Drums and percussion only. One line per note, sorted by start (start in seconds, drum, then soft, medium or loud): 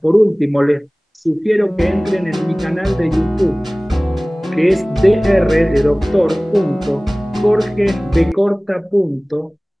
1.79 kick medium
1.79 snare soft
2.05 cross-stick medium
2.05 snare soft
2.32 snare soft
2.58 kick soft
2.58 snare soft
2.85 kick soft
2.85 cross-stick medium
2.85 snare soft
3.11 snare soft
3.37 snare soft
3.64 kick soft
3.64 snare soft
3.90 kick soft
3.90 cross-stick medium
3.90 snare soft
4.17 snare soft
4.43 snare soft
4.70 kick soft
4.70 snare soft
4.96 kick medium
4.96 cross-stick soft
4.96 snare soft
5.23 snare soft
5.49 cross-stick medium
5.49 snare soft
5.75 kick soft
5.75 snare soft
6.01 kick medium
6.01 snare soft
6.29 cross-stick medium
6.29 snare soft
6.54 snare soft
6.81 kick soft
6.81 snare soft
7.07 kick soft
7.07 cross-stick soft
7.07 snare soft
7.34 snare soft
7.60 snare soft
7.86 kick soft
7.86 snare soft
8.13 kick medium
8.13 cross-stick medium
8.13 snare soft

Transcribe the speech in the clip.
Por último, les sugiero que entren en mi canal de YouTube, que es dr de doctor punto, Jorge B corta punto,